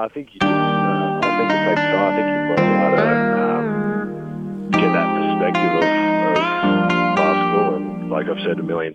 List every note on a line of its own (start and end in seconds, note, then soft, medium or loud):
0.41 2.53 D#3 medium
0.41 2.53 G3 medium
0.41 2.54 A#3 medium
0.41 2.54 D4 medium
0.41 1.22 G4 loud
1.23 1.50 F4 medium
1.50 1.76 D#4 medium
1.77 2.57 D4 medium
2.57 4.69 D#3 medium
2.57 4.70 G3 medium
2.57 4.70 A#3 medium
2.57 2.99 C4 medium
2.57 4.70 F4 medium
2.98 3.70 A#3 medium
3.70 4.02 G#3 medium
4.73 6.59 F3 medium
4.73 6.59 G#3 medium
4.73 6.59 C4 medium
4.73 6.59 D#4 medium
4.73 5.54 G4 loud
5.55 5.80 F4 medium
5.82 6.37 D#4 medium
6.36 6.89 F4 medium
6.62 8.75 F3 medium
6.62 8.75 G3 medium
6.62 8.75 A#3 medium
6.62 8.75 D4 medium
6.90 7.17 F4 medium
7.17 7.67 G4 medium